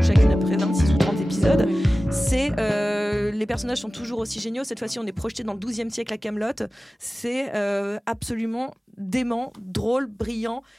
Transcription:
0.00 0.10 G3 medium
0.00 0.10 B3 medium
0.00 0.11 D4 medium
0.00 0.11 E4 medium
0.00 0.12 C#5 medium
0.14 0.31 D2 medium
0.14 1.37 F#3 medium
0.14 1.37 C#4 medium
0.14 1.37 D4 medium
0.14 1.38 E4 medium
0.14 1.38 A4 medium
0.14 kick loud
0.14 closed hi-hat medium
0.59 closed hi-hat medium
0.79 0.94 D2 medium
1.00 snare loud
1.00 closed hi-hat medium
1.41 1.58 A1 medium
1.41 3.08 F#3 medium
1.41 3.09 C#4 medium
1.41 3.09 D4 medium
1.41 3.09 E4 medium
1.41 3.10 C#5 medium
1.41 closed hi-hat medium
1.85 2.00 A1 medium
1.85 kick loud
1.85 closed hi-hat medium
2.06 2.21 A1 medium
2.27 kick medium
2.27 closed hi-hat medium
2.48 2.63 A1 medium
2.69 snare loud
2.69 closed hi-hat medium
3.12 3.27 C2 medium
3.12 closed hi-hat medium
3.52 3.69 C2 medium
3.52 4.75 G3 medium
3.52 4.75 C4 medium
3.52 4.76 D4 medium
3.52 4.76 E4 medium
3.52 4.76 D5 medium
3.52 kick loud
3.52 closed hi-hat medium
3.96 snare medium
3.96 closed hi-hat medium
4.18 4.32 C2 medium
4.38 snare loud
4.38 closed hi-hat medium
4.80 4.96 C3 medium
4.80 5.39 G3 medium
4.80 5.39 C4 medium
4.80 5.39 D4 medium
4.80 5.39 E4 medium
4.80 5.40 B4 medium
4.80 closed hi-hat medium
5.02 closed hi-hat soft
5.23 5.89 G1 medium
5.23 kick loud
5.23 closed hi-hat medium
5.43 6.86 G3 medium
5.43 6.87 C4 medium
5.43 6.87 D4 medium
5.43 6.87 E4 medium
5.43 6.88 C5 medium
5.65 closed hi-hat medium
5.87 6.31 C3 medium
6.08 snare loud
6.08 closed hi-hat medium
6.29 6.44 C2 medium
6.50 6.65 G1 medium
6.50 kick medium
6.50 closed hi-hat medium
6.71 6.86 C3 medium

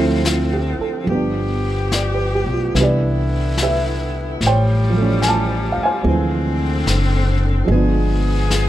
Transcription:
0.00 0.75 D2 medium
0.00 1.06 D3 medium
0.00 1.02 F3 soft
0.00 1.03 F3 medium
0.00 1.08 A3 soft
0.00 1.06 C4 medium
0.00 1.08 C4 soft
0.00 1.09 E4 medium
0.00 0.80 A4 medium
0.00 1.06 C5 medium
0.00 1.06 E5 medium
0.25 0.76 F4 soft
0.25 snare soft
0.25 hi-hat pedal soft
0.53 0.96 G4 soft
0.79 1.24 A4 soft
0.79 muted upright bass stroke soft
1.04 2.42 G1 medium
1.04 2.73 F3 soft
1.04 2.73 G3 soft
1.08 2.74 F3 medium
1.08 4.38 B3 medium
1.08 2.73 B3 soft
1.08 2.74 G4 medium
1.08 brush sweep soft
1.15 2.75 D4 soft
1.92 2.31 D5 soft
1.92 snare soft
1.92 hi-hat pedal soft
2.15 2.49 B4 soft
2.35 2.60 G4 soft
2.46 2.73 B1 medium
2.53 2.83 F4 soft
2.75 4.37 C2 medium
2.75 4.40 D3 medium
2.75 4.41 E3 soft
2.75 4.41 G3 soft
2.75 4.41 B3 soft
2.75 4.42 D4 soft
2.75 4.40 E4 medium
2.75 brush sweep soft
2.75 snare soft
2.81 3.61 G4 soft
2.81 3.61 B4 soft
2.81 3.58 D5 medium
3.58 snare soft
3.58 hi-hat pedal soft
3.62 4.39 G4 soft
3.62 4.40 B4 soft
3.62 4.40 E5 medium
4.41 5.74 A1 medium
4.41 6.04 F3 medium
4.41 6.05 G3 medium
4.41 brush sweep soft
4.41 snare soft
4.46 5.84 C5 medium
4.46 6.05 C#5 medium
4.46 5.24 G5 medium
4.90 6.02 F3 soft
4.90 6.05 G3 soft
4.97 6.07 A3 soft
4.97 6.09 C#4 soft
5.22 5.25 G#5 medium
5.22 snare soft
5.22 hi-hat pedal soft
5.28 5.72 A5 medium
5.72 5.80 F5 medium
5.77 muted upright bass stroke soft
5.83 7.69 C5 medium
5.83 7.69 F5 medium
5.83 7.68 G#5 medium
6.03 6.83 D2 medium
6.03 7.63 F3 soft
6.03 7.66 G#3 soft
6.03 7.70 C4 soft
6.03 7.68 C4 medium
6.03 brush sweep soft
6.08 7.69 D3 medium
6.08 7.71 E3 soft
6.86 7.65 F#1 medium
6.86 snare soft
6.86 hi-hat pedal soft
7.65 8.69 G1 medium
7.65 8.69 F3 medium
7.65 8.69 G#3 soft
7.69 8.69 F3 medium
7.69 8.69 B3 medium
7.69 8.69 B3 soft
7.69 8.69 G#4 medium
7.69 brush sweep soft
7.75 8.69 D4 medium
8.50 snare soft
8.50 hi-hat pedal medium

